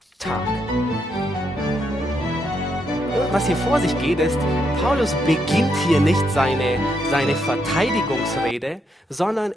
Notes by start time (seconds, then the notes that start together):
0.23 F#1 F#2 F#3 F#4 F#5
0.46 A1 A2 A3 A4 A5
0.68 B1 B2 B3 B4 B5
0.89 A1 A2 A3 A4 A5
1.12 G1 G2 G3 G4 G5
1.33 F#1 F#2 F#3 F#4 F#5
1.56 D2 D3 D4 D5
1.78 C#2 C#3 C#4 C#5
1.99 D2 D3 D4 D5
2.22 E1 E2 E3 E4 E5
2.44 F#1 F#2 F#3 F#4 F#5
2.87 B1 B2 D3 D4 B4 D5
3.08 F#3 B3 F#4 D5 F#5
3.31 D3 D4 B4 G5
3.52 F#3 B3 F#4 D5 F#5
3.74 D3 D4 B4 E5
3.95 F#3 B3 F#4 D5
4.17 D2 D3 B3 D4 B4
4.39 F#3 B3 F#4 A4 D5
4.60 B3 D4 B4
4.82 F#3 B3 F#4 C#5 D5
5.03 B3 D4 B4 D5
5.26 F#3 B3 F#4 D5
5.47 G1 G2 D3 D4 G4 B4 G5
5.69 D3 D4 G4 B4 B5
5.91 G1 G2 D3 D4 G4 B4 C#6
6.12 D3 D4 G4 B4 B5
6.34 G1 G2 D3 D4 G4 B4 A5
6.55 D3 D4 G4 B4 G5
6.77 G#1 G#2 E3 D4 E4 B4 B5
6.99 E3 D4 E4 B4 D6
7.21 G#1 G#2 E3 D4 E4 B4 E6
7.43 E3 D4 E4 B4 D6
7.64 G#1 G#2 E3 D4 E4 B4 C#6
7.86 E3 D4 E4 B4 B5
8.08 A1 A2 E3 C#4 E4 A4 E5
8.32 G5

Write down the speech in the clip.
Tag. Nun, was hier vor sich geht, ist, Paulus beginnt hier nicht seine, seine Verteidigungsrede, sondern